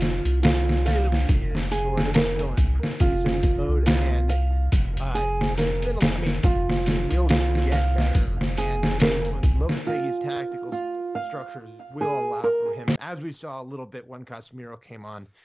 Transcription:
Already playing: sub bass F1, nylon-string guitar F4
0.01 snare, closed hi-hat
0.25 sub bass C2, closed hi-hat
0.43 nylon-string guitar F4, snare, closed hi-hat
0.69 snare
0.86 nylon-string guitar F5, snare, closed hi-hat
1.12 snare
1.29 sub bass F1, kick, closed hi-hat
1.55 snare
1.72 nylon-string guitar G#4, closed hi-hat
1.98 snare
2.14 nylon-string guitar A#4, snare, closed hi-hat
2.39 closed hi-hat
2.57 sub bass C2, kick, closed hi-hat
2.83 snare
3.00 sub bass F1, nylon-string guitar F4, kick, closed hi-hat
3.26 snare
3.43 kick, closed hi-hat
3.68 sub bass C2
3.86 nylon-string guitar F4, snare, closed hi-hat
4.29 nylon-string guitar F5, closed hi-hat
4.72 sub bass F1, kick, closed hi-hat
4.97 closed hi-hat
5.15 nylon-string guitar G#4, closed hi-hat
5.41 snare
5.58 nylon-string guitar A#4, snare, closed hi-hat
5.82 closed hi-hat
6.01 sub bass F1, snare, closed hi-hat
6.27 snare
6.43 sub bass F1, nylon-string guitar F4, kick, closed hi-hat
6.69 snare
6.86 snare, closed hi-hat
7.11 sub bass C2, closed hi-hat
7.29 nylon-string guitar F4, snare, closed hi-hat
7.55 snare
7.72 nylon-string guitar F5, snare, closed hi-hat
7.98 snare
8.15 sub bass F1, kick, closed hi-hat
8.41 snare
8.57 nylon-string guitar G#4, closed hi-hat
8.83 snare
9.00 nylon-string guitar A#4, snare, closed hi-hat
9.25 closed hi-hat
9.43 sub bass C2, kick, closed hi-hat
9.69 snare
9.87 nylon-string guitar F4
10.72 nylon-string guitar F4
11.15 nylon-string guitar F5
12.01 nylon-string guitar G#4
12.44 nylon-string guitar A#4
12.88 snare

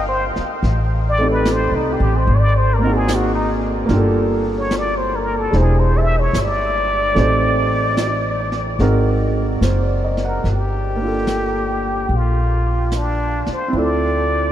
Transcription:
Already playing: upright bass G1, grand piano C4 D4 D#4 G4 A#4
0.09 muted trumpet C5
0.36 muted upright bass stroke, snare
0.63 upright bass A1, brush sweep, snare
1.10 muted trumpet D5
1.18 grand piano A3 C4 D#4 G4
1.24 grand piano A4
1.32 muted trumpet B4
1.45 snare, hi-hat pedal
1.52 muted trumpet C5
1.72 upright bass C2
1.76 muted trumpet D#4
1.93 muted trumpet G4
2.00 upright bass A1
2.17 muted trumpet C5
2.27 upright bass G#1, brush sweep
2.35 muted trumpet D5
2.58 muted trumpet C5
2.74 muted trumpet A#4
2.78 grand piano A#3 C4
2.85 grand piano D#4 F#4
2.90 grand piano G#4
2.96 muted trumpet G#4
3.08 snare, hi-hat pedal
3.15 muted trumpet F#4
3.35 muted trumpet D#4
3.85 upright bass G1, grand piano A#3 D4, brush sweep, snare
3.90 grand piano F4 G4
3.96 grand piano A4
4.59 muted trumpet C#5
4.71 snare, hi-hat pedal
4.78 muted trumpet D5
4.98 muted trumpet C5
5.16 muted trumpet A#4
5.39 muted trumpet A4
5.50 upright bass E1, grand piano G#3 D4 E4, brush sweep, snare
5.54 grand piano G4 C5
5.60 muted trumpet G#4
5.80 muted trumpet C5
5.97 muted trumpet E5
6.19 muted trumpet C#5
6.33 upright bass G1, snare, hi-hat pedal
6.42 muted trumpet D5
7.14 upright bass A1, grand piano A3 C4 D#4 G4, brush sweep, snare
7.19 grand piano C5
7.97 grand piano D#5, snare, hi-hat pedal
8.40 grand piano D5
8.52 snare
8.79 upright bass G#1, grand piano G#3 C4 D#4 F#4 A#4, brush sweep, snare
9.61 upright bass F#1, grand piano C5, snare, hi-hat pedal
9.83 grand piano D5
10.05 grand piano D#5
10.17 snare
10.25 muted trumpet A#4, grand piano F#5
10.44 upright bass G1, brush sweep, snare
10.52 muted trumpet G4
10.96 grand piano A#3 D4
11.04 grand piano F4 A4
11.27 snare, hi-hat pedal
12.09 upright bass A#1, brush sweep
12.16 muted trumpet F4
12.92 snare, hi-hat pedal
12.97 muted trumpet D4
13.46 muted upright bass stroke, snare
13.53 muted trumpet C5
13.68 grand piano C4 E4
13.73 upright bass D2, grand piano F4, brush sweep
13.78 grand piano A4, muted trumpet D5

